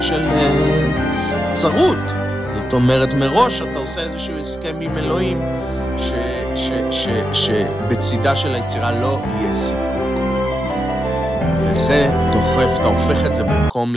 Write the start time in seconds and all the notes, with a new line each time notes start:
Already playing: B1 B2 G3 F4 G4 B4 D5 D#5 F5 G5
0.09 D5
0.25 C2 C3 G3 D#4 G4 C5 D#5 F5
0.44 G4
0.61 G3 D#4 D#5
0.78 D5
0.96 F1 F2 D3 G#3 D4 G#4 C5 D5 G5
1.14 G#4
1.31 G#3 D4 D5 F5
1.50 C5
1.67 G1 G2 G3 B3 G4 B4 D#5
1.87 G4 C5
2.06 G3 B3 D5
2.25 C5
2.44 C2 C3 G3 C4 C5 D#5
2.65 G4
2.87 G3 C4 C5
3.05 A#4
3.25 F3 G3 C4 C5
3.45 G4
3.65 D#3 G#3 C4 G#5
3.85 G4
4.04 G3 C4 G5
4.26 G4
4.45 C4 C5
4.66 G4
4.86 C2 C3 F3 F5
5.03 G4
5.23 E3 E4 C5 E5
5.41 E5
5.60 C2 C3 G3 E4 G4 G5
5.79 C4
5.96 E4 F4 C5
6.16 E5
6.33 C2 C3 F3 G4 D5 F5
6.51 E5
6.69 E3 E4 C5 E5
6.86 E5
7.05 G1 G2 D3 F4
7.09 D5
7.25 G#4
7.44 E3 F4 D5 E5
7.61 F5
7.79 G1 G2 F3 F4 G#4
7.83 F5
7.99 D4
8.16 C4 F4 D5 C6
8.35 F5
8.53 G1 G2 B3 D4 E5 B5
8.72 F5
8.88 F4 D5
9.06 F5
9.23 C2 A3 E4 A5
9.42 G4
9.60 G3 E4 C5 G5
9.81 E5
9.97 C2 C4 F4 G4 C6
10.16 C4
10.33 E4 C5
10.52 E5
10.69 C2 B3 D4 D5 B5
10.89 E5
11.04 A3 E4 C5 A5
11.23 E5
11.39 E1 E2 G3 C4 G5
11.59 G4
11.74 A3 C4 C5 A5
11.93 E5
12.08 E1 E2 B3 E4 G4 B5
12.27 C4
12.42 C4 G4 C5
12.61 E5
12.78 E1 E2 C4 E4 D5 C6
12.95 E5
13.12 C4 D4 C5
13.31 E5
13.48 D#2 G#3 C4 G#5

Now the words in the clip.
של צרות. זאת אומרת, מראש אתה עושה איזשהו הסכם עם אלוהים, שבצידה של היצירה לא יהיה סיפוק. וזה דוחף, אתה הופך את זה במקום